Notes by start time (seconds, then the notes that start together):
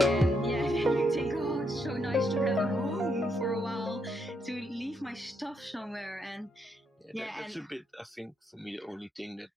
Already playing: D#2 C#3 F4 G#4
0.00 C#5, snare
0.21 kick
0.86 G#2 G3 C4 A#4
2.14 C5
2.36 C#5
2.57 D#5
3.00 F5
3.22 D#5
3.43 A#4
3.86 C5
4.07 D#5
4.28 D#2 C#3 F4 G#4 A#4
5.58 C5
5.79 C#5
6.00 D#5
6.43 F5
6.64 D#5
6.86 C#5